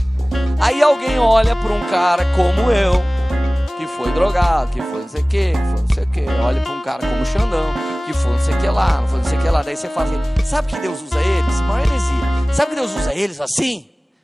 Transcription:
Already playing: sub bass C2
0.19 muted clean electric guitar stroke, closed hi-hat
0.31 sub bass C2, clean electric guitar C4 F4 G#4, tenor saxophone C#4, closed hi-hat
0.57 tenor saxophone D#4, closed hi-hat
0.69 tenor saxophone F4, closed hi-hat
0.92 closed hi-hat
1.06 sub bass F1, clean electric guitar C4 D#4 A4, tenor saxophone D#4, closed hi-hat
1.31 closed hi-hat
1.44 sub bass F1, tenor saxophone F4, kick, cross-stick, closed hi-hat
1.68 closed hi-hat
1.81 clean electric guitar C4 D#4 A4, open hi-hat
2.04 closed hi-hat
2.18 sub bass C#2, tenor saxophone C#4, closed hi-hat
2.43 closed hi-hat
2.57 sub bass A#1, clean electric guitar C4 F4 G#4, closed hi-hat
2.79 tenor saxophone C4, closed hi-hat
2.92 sub bass C2, kick, cross-stick, closed hi-hat
3.17 muted clean electric guitar stroke, closed hi-hat
3.30 sub bass C2, clean electric guitar C4 F4 G#4, tenor saxophone C#4, closed hi-hat
3.56 closed hi-hat
3.68 tenor saxophone F4, closed hi-hat
3.91 closed hi-hat
4.04 sub bass F1, clean electric guitar C4 D#4 A4, closed hi-hat
4.29 closed hi-hat
4.42 sub bass F1, kick, cross-stick, closed hi-hat
4.67 closed hi-hat
4.79 clean electric guitar C4 D#4 A4, open hi-hat
5.02 closed hi-hat
5.16 sub bass C#2, closed hi-hat
5.41 closed hi-hat
5.54 sub bass A#1, clean electric guitar C4 F4 G#4, closed hi-hat
5.77 closed hi-hat
5.90 sub bass C2, kick, cross-stick, closed hi-hat
6.14 muted clean electric guitar stroke, closed hi-hat
6.27 sub bass C2, clean electric guitar C4 F4 G#4, tenor saxophone C#4, closed hi-hat
6.53 tenor saxophone D#4, closed hi-hat
6.65 tenor saxophone F4, closed hi-hat
6.88 closed hi-hat
7.01 sub bass F1, clean electric guitar C4 D#4 A4, tenor saxophone D#4, closed hi-hat
7.26 closed hi-hat
7.38 sub bass F1, tenor saxophone F4, kick, cross-stick, closed hi-hat
7.63 closed hi-hat
7.75 clean electric guitar C4 D#4 A4, open hi-hat
7.99 closed hi-hat
8.13 sub bass C#2, tenor saxophone C#4, closed hi-hat
8.38 closed hi-hat
8.51 sub bass A#1, clean electric guitar C4 F4 G#4, closed hi-hat
8.74 tenor saxophone C4, closed hi-hat
8.87 sub bass C2, kick, cross-stick, closed hi-hat
9.12 muted clean electric guitar stroke, closed hi-hat
9.24 sub bass C2, clean electric guitar C4 F4 G#4, tenor saxophone C#4, closed hi-hat
9.49 kick, closed hi-hat
9.63 tenor saxophone D#4, closed hi-hat
9.85 closed hi-hat
9.98 sub bass F1, clean electric guitar C4 D#4 A4, closed hi-hat
10.24 closed hi-hat
10.36 sub bass F1, kick, cross-stick, closed hi-hat
10.61 closed hi-hat
10.73 clean electric guitar C4 D#4 A4, open hi-hat
10.97 closed hi-hat
11.11 sub bass C#2, tenor saxophone F4, closed hi-hat
11.36 closed hi-hat
11.47 sub bass A#1, clean electric guitar C4 F4 G#4, closed hi-hat
11.72 closed hi-hat
11.85 sub bass C2, tenor saxophone F4, kick, cross-stick, closed hi-hat
12.09 muted clean electric guitar stroke, closed hi-hat
12.22 sub bass C2, clean electric guitar C4 F4 G#4, closed hi-hat
12.48 tenor saxophone C#4, closed hi-hat
12.60 tenor saxophone D#4, closed hi-hat
12.83 closed hi-hat
12.96 sub bass F1, clean electric guitar C4 D#4 A4, closed hi-hat

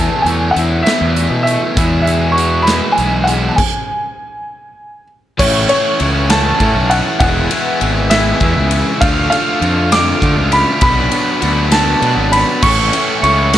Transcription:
Already playing: distorted electric guitar E2 B2 E3 A3 B3 E4, overdriven electric guitar B3 E4, upright piano A5
0.22 fingered electric bass E2, overdriven electric guitar A3, upright piano G#5
0.26 closed hi-hat
0.51 upright piano F#5
0.56 fingered electric bass E2, overdriven electric guitar E4, closed hi-hat
0.83 distorted electric guitar E3 A3 B3 E4, upright piano E5, closed hi-hat
0.87 distorted electric guitar E2 B2, snare
1.01 fingered electric bass E2
1.16 overdriven electric guitar E3, closed hi-hat
1.31 fingered electric bass B2
1.43 overdriven electric guitar A3, upright piano E5
1.47 closed hi-hat
1.75 distorted electric guitar E2 B2 E3 G#3 B3 E4, fingered electric bass E2, transistor combo organ G#3 F#4 E5, kick, closed hi-hat
2.02 upright piano E5
2.07 overdriven electric guitar G#3, closed hi-hat
2.32 upright piano C#6
2.37 overdriven electric guitar F#4, closed hi-hat
2.62 distorted electric guitar E4, upright piano B5
2.67 distorted electric guitar E2 B2 E3 G#3 B3, snare, closed hi-hat
2.92 upright piano G#5
2.98 fingered electric bass B1, overdriven electric guitar E3, closed hi-hat
3.24 upright piano F#5, closed hi-hat
3.29 overdriven electric guitar G#3
3.49 upright piano A5
3.56 upright piano G#5, kick, crash
5.37 fingered electric bass A1, distorted electric guitar A2 E3 A3 C#4 E4, transistor combo organ C#4 A4 F#5, upright piano C#5, glockenspiel C#6, kick, crash
5.69 distorted electric guitar A2 E3 A3 C#4 E4, upright piano C#5, glockenspiel C#6, ride
6.00 fingered electric bass C#2, distorted electric guitar A2 E3 A3 C#4 E4, ride
6.28 distorted electric guitar A2 E3 A3 C#4 E4, upright piano A5, glockenspiel A6, snare, ride
6.60 distorted electric guitar A2 E3 A3 C#4 E4, fingered electric bass A2, kick, ride
6.75 fingered electric bass B1
6.90 upright piano F#5, glockenspiel F#6, ride
7.19 fingered electric bass E1, distorted electric guitar E2 B2 E3 G#3 B3 E4, transistor combo organ E4 B4 G#5, upright piano F#5, glockenspiel F#6, kick, ride
7.49 distorted electric guitar E2 B2 E3 G#3 B3 E4, ride
7.79 fingered electric bass G#1, distorted electric guitar E2 B2 E3 G#3 B3 E4, ride
8.09 distorted electric guitar E2 B2 E3 G#3 B3 E4, upright piano E5, glockenspiel E6, snare, ride
8.38 distorted electric guitar E2 B2 E3 G#3 B3 E4, fingered electric bass E2, kick, ride
8.56 fingered electric bass C#2
8.71 ride
9.01 fingered electric bass D2, distorted electric guitar D3 A3 D4 F4, overdriven electric guitar F3, transistor combo organ D4 A4 F5, upright piano F5, glockenspiel F6, kick, ride
9.29 distorted electric guitar D3 A3 D4 F4, overdriven electric guitar F3, upright piano F5, ride
9.34 glockenspiel F6
9.61 fingered electric bass F2, distorted electric guitar D3 A3 D4 F4, overdriven electric guitar F3, ride
9.90 distorted electric guitar D3 A3 D4 F4, overdriven electric guitar F3, upright piano D6, snare, ride
9.94 glockenspiel D7
10.19 distorted electric guitar D3 A3 D4 F4, fingered electric bass D3, overdriven electric guitar F3, kick, ride
10.37 fingered electric bass C#2
10.52 upright piano B5, glockenspiel B6, ride
10.81 fingered electric bass B1, distorted electric guitar B2 F#3 B3 D4 F#4, transistor combo organ B4 F#5, upright piano B5, glockenspiel B6, kick, ride
11.12 distorted electric guitar B2 F#3 B3 D4 F#4, ride
11.41 fingered electric bass D2, distorted electric guitar B2 F#3 B3 D4 F#4, ride
11.71 distorted electric guitar B2 F#3 B3 D4 F#4, upright piano A5, glockenspiel A6, snare, ride
12.00 distorted electric guitar B2 F#3 B3 D4 F#4, fingered electric bass B2, ride
12.17 fingered electric bass G#1
12.32 upright piano B5, glockenspiel B6, ride
12.61 fingered electric bass A1, distorted electric guitar A2 E3 A3 C#4 E4, transistor combo organ C#4 A4, upright piano C#6, glockenspiel C#7, kick, crash
12.91 distorted electric guitar A2 E3 A3 C#4 E4, ride
13.21 fingered electric bass C#2, distorted electric guitar A2 E3 A3 C#4 E4, upright piano C#6, glockenspiel C#7, ride
13.52 distorted electric guitar A2 E3 A3 C#4 E4, snare, ride

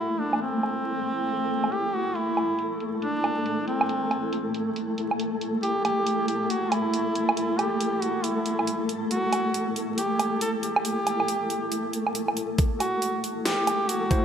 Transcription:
Already playing: ambient pad A3 E4, synth texture A3 A4, duduk E4
0.20 duduk D4, closed hi-hat
0.33 low woodblock
0.42 duduk C4, closed hi-hat
0.63 closed hi-hat, low woodblock
0.85 closed hi-hat
1.07 closed hi-hat
1.29 closed hi-hat
1.50 closed hi-hat
1.64 low woodblock
1.72 duduk G4, closed hi-hat
1.94 duduk F#4, closed hi-hat
2.15 duduk E4, closed hi-hat
2.37 closed hi-hat, low woodblock
2.59 closed hi-hat
2.80 closed hi-hat
3.02 duduk D4, closed hi-hat
3.24 closed hi-hat, low woodblock
3.46 closed hi-hat
3.68 duduk C4, closed hi-hat
3.81 low woodblock
3.89 closed hi-hat
4.11 closed hi-hat, low woodblock
4.33 closed hi-hat
4.54 closed hi-hat
4.76 closed hi-hat
4.98 closed hi-hat
5.11 low woodblock
5.20 closed hi-hat
5.41 closed hi-hat
5.63 duduk G4, closed hi-hat
5.85 duduk G4, closed hi-hat, low woodblock
6.07 closed hi-hat
6.28 duduk G4, closed hi-hat
6.50 duduk F#4, closed hi-hat
6.71 duduk E4, closed hi-hat, low woodblock
6.94 closed hi-hat
7.15 closed hi-hat
7.29 low woodblock
7.37 duduk E4, closed hi-hat
7.58 duduk G4, closed hi-hat, low woodblock
7.81 closed hi-hat
8.02 duduk F#4, closed hi-hat
8.24 duduk E4, closed hi-hat
8.46 closed hi-hat
8.59 low woodblock
8.67 closed hi-hat
8.89 closed hi-hat
9.11 duduk F#4, closed hi-hat
9.33 closed hi-hat, low woodblock
9.54 closed hi-hat
9.76 closed hi-hat
9.98 duduk G4, closed hi-hat
10.19 closed hi-hat, low woodblock
10.41 duduk A4, closed hi-hat
10.63 duduk G4, closed hi-hat
10.76 low woodblock
10.85 closed hi-hat
11.07 closed hi-hat, low woodblock
11.20 low woodblock
11.28 closed hi-hat
11.50 closed hi-hat
11.72 closed hi-hat
11.93 closed hi-hat
12.07 low woodblock
12.15 closed hi-hat
12.28 low woodblock
12.37 closed hi-hat
12.58 ambient pad A3 E4, synth texture A3 A4, kick, closed hi-hat
12.80 duduk F#4, closed hi-hat, low woodblock
13.02 closed hi-hat
13.24 closed hi-hat
13.46 duduk G4, snare, closed hi-hat
13.67 closed hi-hat, low woodblock
13.89 duduk F#4, closed hi-hat
14.11 tine electric piano A3 E4 C5, kick, closed hi-hat

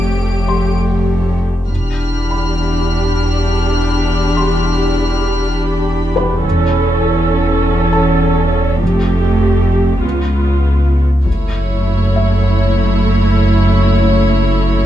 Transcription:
Already playing: sub bass F1, cello section F2, viola section A3 G4, violin section C#5 D7
0.48 felt piano C6
1.69 double bass section E1, sub bass E1, cello section E2, viola section D4 G4, violin section B5 F6
2.31 felt piano B5
4.37 felt piano C6
6.16 felt piano B4 B5
6.44 sub bass E1, double bass section E1, cello section E2, viola section C#4 A4
7.93 felt piano A5
8.80 sub bass F1, double bass section F1, cello section F2, viola section A3 G4
10.02 cello section C#2, double bass section C#2, sub bass C#2, viola section B3 F4
11.25 double bass section F#1, sub bass F#1, cello section F#2, viola section A3 E4, violin section C#5, taiko
12.16 felt piano E5

